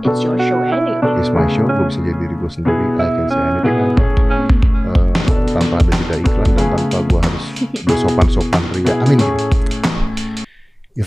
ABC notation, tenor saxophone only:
X:1
M:4/4
L:1/16
Q:"Swing 16ths" 1/4=92
K:A
V:1 name="Tenor saxophone"
z2 F2 E2 D2 z2 C z4 z | z2 E2 C2 B,2 z2 C z4 z | z16 | z16 |]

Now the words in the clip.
It's your show anyway. It's my show, gue bisa jadi diri gue sendiri. I can say anything I want Mhm. eh, tanpa ada jeda iklan dan tanpa gua harus bersopan-sopan ria. I mean gini, if